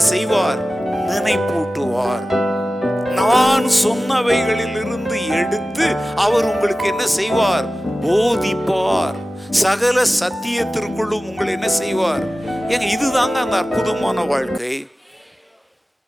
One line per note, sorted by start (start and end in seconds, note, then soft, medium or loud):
0.00 0.30 A2 medium
0.00 0.30 A4 medium
0.00 0.29 C5 medium
0.00 0.30 D5 medium
0.00 0.77 E5 medium
0.29 0.77 F#3 soft
0.29 0.78 C4 soft
0.29 0.78 D4 soft
0.29 0.59 F#4 medium
0.29 0.59 A4 medium
0.29 0.60 C5 medium
0.58 0.71 D5 medium
0.69 0.80 F#5 medium
0.77 1.27 F#3 soft
0.77 1.27 C4 soft
0.77 1.28 D4 soft
0.77 0.87 E5 medium
0.86 0.94 F#5 medium
0.93 1.00 G5 medium
0.98 1.06 F#5 medium
1.05 1.14 E5 medium
1.12 1.22 D5 medium
1.20 1.30 C5 medium
1.30 1.81 G2 medium
1.30 1.81 D4 medium
1.30 2.03 G4 medium
1.30 2.06 B4 loud
1.81 2.29 G3 soft
1.81 2.29 B3 soft
1.81 2.29 D4 medium
2.05 2.30 G4 medium
2.30 2.79 G3 soft
2.30 2.79 B3 soft
2.30 2.80 D4 medium
2.30 2.79 G4 medium
2.30 2.79 B4 medium
2.30 2.82 E5 loud
2.81 3.32 B2 medium
2.81 3.06 G4 medium
2.81 3.06 B4 medium
2.81 3.08 D5 medium
3.06 3.20 C5 medium
3.18 3.32 A4 medium
3.31 3.79 G3 medium
3.31 3.79 B3 medium
3.31 3.81 D4 medium
3.31 4.03 G4 medium
3.31 4.06 B4 medium
3.82 4.28 G3 soft
3.82 4.28 B3 soft
3.82 4.28 D4 medium
4.29 4.82 E2 medium
4.29 5.04 G4 medium
4.29 5.04 C5 medium
4.29 5.07 E5 loud
4.82 5.28 G3 medium
4.82 5.29 C4 medium
5.05 5.30 C5 medium
5.30 5.78 G3 soft
5.30 5.79 C4 medium
5.30 5.78 C5 medium
5.30 5.78 E5 medium
5.30 5.81 G5 medium
5.80 6.31 D2 medium
5.80 6.28 A4 medium
5.80 6.28 D5 medium
5.80 6.31 F#5 medium
6.30 6.77 A3 soft
6.30 6.77 D4 soft
6.30 6.43 D5 medium
6.42 6.55 E5 medium
6.54 6.80 D5 medium
6.79 7.28 A3 soft
6.79 7.28 D4 soft
6.79 7.31 B5 medium
7.30 7.82 E2 medium
7.30 7.79 G3 soft
7.30 7.80 C4 soft
7.30 8.05 G4 medium
7.30 8.05 C5 medium
7.30 8.08 E5 medium
7.84 8.34 D2 medium
7.84 8.32 G3 soft
7.84 8.33 B3 soft
7.84 8.33 D4 soft
8.08 8.35 B4 medium
8.34 8.89 D2 soft
8.34 8.87 F#3 soft
8.34 8.87 C4 soft
8.34 8.86 D4 medium
8.34 8.86 F#4 medium
8.34 8.90 A4 medium
8.90 9.47 G2 soft
8.90 9.48 B3 soft
8.90 9.48 D4 soft
8.90 10.33 G4 medium
9.49 10.02 G3 soft
9.49 10.02 B3 soft
9.49 10.02 D4 soft
10.05 10.57 G3 soft
10.05 10.57 B3 soft
10.05 10.57 D4 soft
10.31 10.59 A5 medium
10.58 10.86 E2 soft
10.58 11.35 B4 soft
10.58 11.35 E5 soft
10.58 11.38 G5 medium
10.88 11.36 G3 soft
10.88 11.36 B3 soft
10.88 11.36 E4 soft
11.37 11.88 G3 soft
11.37 11.88 B3 soft
11.37 11.88 E4 soft
11.37 11.64 F#5 medium
11.63 12.14 G4 medium
11.63 12.14 B4 medium
11.63 12.17 E5 medium
11.91 12.15 G3 soft
11.91 12.15 B3 soft
11.91 12.16 E4 soft
12.15 12.44 A1 soft
12.15 12.48 D5 medium
12.44 12.93 A3 soft
12.44 12.94 C4 soft
12.44 12.94 E4 soft
12.44 12.64 F#5 medium
12.62 12.75 E5 medium
12.73 12.84 F#5 medium
12.82 12.92 G5 medium
12.90 13.01 F#5 medium
12.98 13.46 A3 soft
12.98 13.46 C4 soft
12.98 13.21 E4 soft
12.98 13.12 E5 medium
13.10 13.23 D5 medium
13.21 13.47 E4 medium
13.21 13.47 A4 medium
13.21 13.48 C5 medium
13.47 13.72 A3 soft
13.47 13.72 C4 soft
13.47 13.73 E4 soft
13.47 13.74 E5 medium
13.71 13.99 B1 medium
13.71 14.46 A4 medium
13.71 14.46 B4 medium
13.71 14.49 D#5 medium
14.00 14.47 F#3 soft
14.00 14.47 A3 soft
14.00 14.47 B3 soft
14.48 14.58 F#3 soft
14.48 14.58 A3 soft
14.48 14.58 B3 soft
14.48 14.58 C5 medium